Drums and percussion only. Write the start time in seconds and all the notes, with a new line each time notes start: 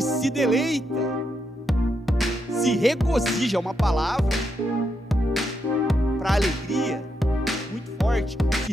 1.69 kick
2.08 kick
2.21 snare, clap
3.01 kick
3.27 snare, clap
3.79 kick
4.19 kick
4.32 snare, clap
5.11 kick
5.37 snare, clap
5.90 kick
6.29 kick
6.42 snare, clap
7.22 kick
7.48 snare, clap
8.01 kick
8.40 kick
8.53 snare, clap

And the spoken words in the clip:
se deleita, se regozija, é uma palavra para alegria muito forte, se